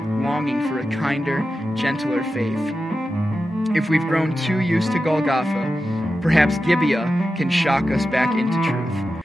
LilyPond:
\new Staff \with { instrumentName = "Cello" } { \clef bass \time 4/4 \key a \minor \tempo 4 = 79 a,16 b16 d'16 c'16 a,16 d'16 e16 c'16 a,16 b16 d'16 c'16 a,16 d'16 e16 c'16 | gis,16 f16 a16 gis16 e16 d16 c16 b,16 a,16 b16 d'16 c'16 g16 d16 a,16 f,16 | d,16 g16 b16 a16 f16 g16 f16 e16 d,16 g16 b16 a16 e16 b,16 g,16 e,16 | }